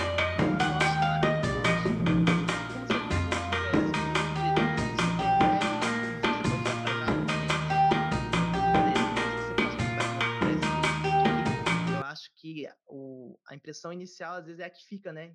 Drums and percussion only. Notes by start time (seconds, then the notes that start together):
0.18 high bongo, high conga, high timbale, claves, maracas
0.39 high bongo, low bongo, high conga, low timbale, maracas
0.60 high conga, high timbale, maracas
0.80 high bongo, high conga, high timbale, claves, maracas
1.02 high conga, maracas
1.23 high bongo, high conga, high timbale, low timbale, maracas
1.43 high bongo, high conga, maracas
1.64 high bongo, high conga, low conga, high timbale, claves, maracas
1.85 high bongo, high conga, maracas
2.00 low conga
2.06 high timbale, low timbale, maracas
2.14 low conga
2.27 low bongo, low conga, high timbale, claves, maracas
2.48 high bongo, high conga, high timbale, maracas
2.69 high bongo, high conga, maracas
2.90 high bongo, high conga, high timbale, low timbale, maracas
3.11 high bongo, high conga, maracas
3.32 high bongo, high conga, high timbale, maracas
3.53 high bongo, high conga, high timbale, maracas
3.74 high bongo, low bongo, high conga, low timbale, maracas
3.94 high conga, high timbale, maracas
4.15 high bongo, high conga, high timbale, maracas
4.36 high conga, maracas
4.57 high bongo, high conga, high timbale, low timbale, maracas
4.77 high bongo, high conga, maracas
4.99 high bongo, high conga, low conga, high timbale, maracas
5.20 high bongo, high conga, low conga, maracas
5.40 high bongo, low bongo, high conga, high timbale, low timbale, maracas
5.61 high bongo, high conga, high timbale, maracas
5.82 high bongo, high conga, high timbale, maracas
6.03 high bongo, high conga, maracas
6.24 high bongo, high conga, high timbale, low timbale, maracas
6.45 high bongo, high conga, maracas
6.65 high bongo, high conga, high timbale, maracas
6.86 high bongo, high conga, high timbale, maracas
7.08 high bongo, low bongo, high conga, low timbale, maracas
7.28 high timbale, maracas
7.49 high bongo, high conga, high timbale, maracas
7.70 high conga, maracas
7.91 high bongo, high conga, high timbale, low timbale, maracas
8.12 high bongo, high conga, maracas
8.33 high bongo, high conga, low conga, high timbale, maracas
8.53 high bongo, high conga, low conga, maracas
8.74 high bongo, low bongo, high conga, high timbale, low timbale, maracas
8.95 high bongo, high conga, high timbale, maracas
9.16 high bongo, high conga, high timbale, maracas
9.37 high bongo, high conga, maracas
9.58 high bongo, high conga, high timbale, low timbale, claves, maracas
9.79 high bongo, high conga, maracas
10.00 high bongo, high conga, high timbale, maracas
10.21 high bongo, high conga, high timbale, claves, maracas
10.41 high bongo, low bongo, high conga, low timbale, maracas
10.62 high conga, high timbale, maracas
10.83 high bongo, high conga, high timbale, claves, maracas
11.05 high conga, maracas
11.25 high bongo, high conga, high timbale, low timbale, maracas
11.46 high bongo, high conga, maracas
11.66 high bongo, high conga, low conga, high timbale, claves, maracas
11.87 high bongo, high conga, maracas